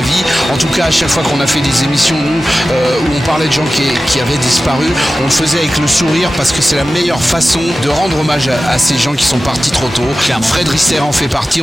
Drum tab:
CC |x-x-x-x-x-x-x-x-|x-x-x-x-x-x-x-x-|x-x-x-x-x-x-x-x-|x-x-x-x-x-x-x-x-|
HH |----------------|----------------|----------------|----------------|
SD |-o--o----o--o---|----o----o--o---|-o--o----o--o---|-o--o-------o---|
BD |o-------o-o-----|o-------o-o---o-|--------o-o-----|o-------o-o-----|

CC |----------------|----------------|----------------|
HH |o-o-o-o-o-o-o-o-|o-o-o-o-o-o-o-o-|o-o-o-o-o-o-o-o-|
SD |---oo-------o---|----o-------o---|----o------oo---|
BD |o--o----o-o---o-|o-----o----o----|o--o----o-o---o-|